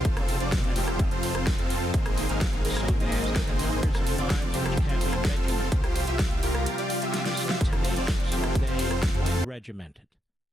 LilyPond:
<<
  \new Staff \with { instrumentName = "Supersaw synth" } { \time 4/4 \key f \major \tempo 4 = 127 <c' f' a'>8. <c' f' d''>8. <c' f' g'>8. <c' f' c''>4 <c' f' a'>8. | <bes c' ees' aes' c''>8. <bes c' ees' aes' f''>8. <bes c' ees' aes' bes'>8. <bes c' ees' aes' ees''>4 <bes c' ees' aes' c''>8. | <c' f' a'>8. <c' f' d''>8. <c' f' g'>8. <c' f' c''>4 <c' f' a'>8. | <f' g' c''>8. <f' g' e''>8. <f' g' bes'>8. <f' g' d''>8 <f' g' e''>8 <f' g' d''>8 <f' g' e''>16 |
<c' f' a'>8. <c' f' d''>8. <c' f' g'>8. <c' f' c''>4 <c' f' a'>8. | }
  \new Staff \with { instrumentName = "Analog synth pad" } { \time 4/4 \key f \major <f c' a'>1 | <aes bes>1 | <f a'>1 | <c g f'>1 |
<f c' a'>1 | }
  \new Staff \with { instrumentName = "Detuned saw bass" } { \clef bass \time 4/4 \key f \major f,,8. f,,8. f,,8. f,,4 f,8. | aes,,8. aes,,8. aes,,8. aes,,4 aes,,8. | f,,8. f,,8. f,,8. f,,4 f,,8. | c,8. c,8. c,8 r2 |
f,,8. f,,8. f,,8. f,,4 f,8. | }
  \new DrumStaff \with { instrumentName = "Drums" } \drummode { \time 4/4 <hh bd>16 <hh ss>16 hho16 hh16 <hh bd sn>16 hh16 hho16 <hh ss>16 <hh bd>16 hh16 hho16 <hh ss>16 <hh bd sn>16 hh16 hho8 | <hh bd>16 <hh ss>16 hho16 hh16 <hh bd sn>16 hh16 hho16 <hh ss>16 <hh bd>16 hh16 hho16 hh16 <hh bd sn>16 hh16 hho8 | <hh bd>16 <hh ss>16 hho16 hh16 <hh bd sn>16 hh16 hho16 <hh ss>16 <hh bd>16 hh16 hho16 <hh ss>16 <hh bd sn>16 hh16 hho8 | <hh bd>16 <hh ss>16 hho16 hh16 <hh bd sn>16 hh16 hho16 <hh ss>16 hh16 hh16 hho16 hh16 <hh sn>16 <hh sn>16 hho16 sn16 |
<hh bd>16 <hh ss>16 <hho cymr>16 hh16 <hh bd sn>16 hh16 <hho cymr>16 <hh ss>16 <hh bd>16 hh16 <hho cymr>16 <hh ss>16 <hh bd sn>16 hh16 <hho cymr>8 | }
>>